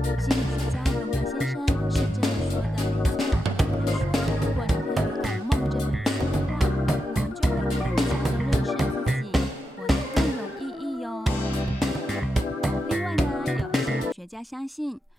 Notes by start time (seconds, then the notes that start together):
Already playing: C2 A#3 D4 F4 A4
0.04 A#4, closed hi-hat
0.18 A#1
0.31 A#3 D4 F4 A4, snare, closed hi-hat
0.45 C2
0.58 snare, closed hi-hat
0.73 C2
0.85 A#3 D4 F4 A#4, kick, snare, closed hi-hat
1.13 C2 G4, closed hi-hat
1.40 C3 F4, closed hi-hat
1.68 G#1 A#3 C#4 D#4 F#4, kick, closed hi-hat
1.96 kick, snare, closed hi-hat
2.09 G#2
2.22 A#3 C#4 D#4 F4, snare, closed hi-hat
2.37 F#1
2.50 closed hi-hat
2.64 G#1
2.77 A#3 C#4 D#4 F#4, snare, closed hi-hat
3.05 G#1, kick, closed hi-hat
3.18 muted slap bass stroke, snare
3.32 G#1, kick
3.46 muted slap bass stroke, floor tom
3.59 G#1 A#3 C#4 D#4 F4, kick, closed hi-hat, muted conga
3.73 high conga
3.87 C5, snare, closed hi-hat
4.00 F#1, low conga
4.14 A#3 C#4 D#4 G#4 A#4, snare, closed hi-hat
4.27 G#1, muted conga, low conga
4.42 closed hi-hat, high conga
4.55 G#1
4.69 A#3 C#4 D#4 F#4, kick, closed hi-hat, low conga
4.97 G#1 G#4, closed hi-hat, muted conga, high conga
5.24 G#2 F#4, snare, closed hi-hat, low conga
5.52 C#2 A#3 C#4 D#4 F#4, kick, closed hi-hat, muted conga
5.66 high conga
5.80 closed hi-hat
5.93 G#2, low conga
6.06 A#3 C#4 D#4 F#4, snare, closed hi-hat
6.21 F#1 C4, muted conga, low conga
6.34 C#4, closed hi-hat, high conga
6.48 A#1 D#4
6.61 C2 A#3 D4 F4 F#4 G4, kick, closed hi-hat, low conga
6.76 E4
6.88 C2 F4, closed hi-hat, muted conga, high conga
7.03 A#3, muted slap bass stroke
7.16 C2 D4, closed hi-hat, low conga
7.30 F4, muted slap bass stroke
7.43 C2 A#3 D4 E4 F4 A#4, kick, closed hi-hat, muted conga
7.57 G4, high conga
7.70 A#4, snare, closed hi-hat
7.80 D5
7.85 A#1, low conga
7.90 C5
7.98 A#3 D4 F4 G4 A#4, snare, closed hi-hat
8.11 C2 D4, muted conga, low conga
8.25 F4, closed hi-hat, high conga
8.39 C2 A#4
8.52 A#3 D4 F4 G4 A4, kick, closed hi-hat, low conga
8.69 D5
8.79 C2, closed hi-hat, muted conga
9.06 C3, closed hi-hat, low conga
9.34 C2 A#3 C4 F4, kick, snare, muted conga
9.77 A#4
9.89 C2 A#3 C4 F4 D5, kick, snare, muted conga
10.04 C5
10.16 C2 A#3 C4 F4 A#4, kick, snare, muted conga
10.32 A4
10.46 G4
10.61 F4
10.74 E4
11.26 C2 B3 D4 E4 G4, kick, crash, muted conga
11.53 closed hi-hat
11.68 high conga, low conga
11.82 C2 B3 D4 E4 G4, snare, closed hi-hat, low conga
11.95 muted conga
12.09 G2, snare, closed hi-hat
12.22 C2
12.35 B3 D4 E4 G4, kick, closed hi-hat, low conga
12.50 muted slap bass stroke, low conga
12.63 C2, closed hi-hat, muted conga, high conga, low conga
12.91 G2, closed hi-hat, low conga
13.18 B1 B3 D4 E4 F#4, kick, closed hi-hat, muted conga
13.33 muted slap bass stroke
13.46 C3, closed hi-hat
13.59 F#4, high conga, low conga
13.73 C3 B3 D4 E4 G4 A4, snare, closed hi-hat, low conga
13.87 C3 A#4, muted conga
14.01 B4, muted slap bass stroke, closed hi-hat